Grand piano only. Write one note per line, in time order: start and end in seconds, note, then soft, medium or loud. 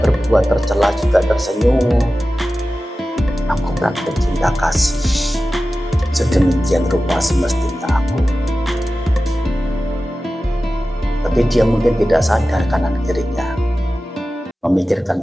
3.15 6.27 C3 medium
3.15 6.28 F3 medium
3.19 6.29 A3 medium
3.19 6.30 D4 medium
6.29 7.84 C3 medium
6.29 7.85 F3 medium
6.33 7.86 A#3 medium
6.33 7.87 D4 medium
7.86 9.41 C3 medium
7.90 9.43 A3 medium
7.90 9.44 E5 medium
9.43 12.54 C3 medium
9.43 12.55 F3 medium
9.47 12.56 A3 medium
9.47 12.57 D4 medium
12.56 14.11 C3 medium
12.56 14.12 F3 medium
12.60 14.13 A#3 medium
12.60 14.15 D4 medium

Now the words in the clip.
berbuat tercela juga tersenyum. Aku praktek cinta kasih. Sedemikian rupa semestinya aku. Tapi dia mungkin tidak sadar kanan kirinya. Memikirkan